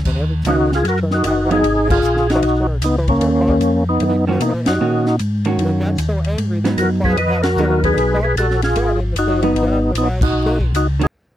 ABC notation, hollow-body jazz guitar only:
X:1
M:4/4
L:1/8
Q:"Swing" 1/4=152
K:Ebm
V:1 name="Hollow-body jazz guitar"
z2 [E,B,DG] z4 [G,CE] | z8 | z4 z [E,B,DG] z2 | [E,B,DG] z2 [E,B,DG]3 z2 |
z [G,CE]3 z2 [G,CE]2- | [G,CE] z6 [G,CE] | z6 z [E,B,DG] |]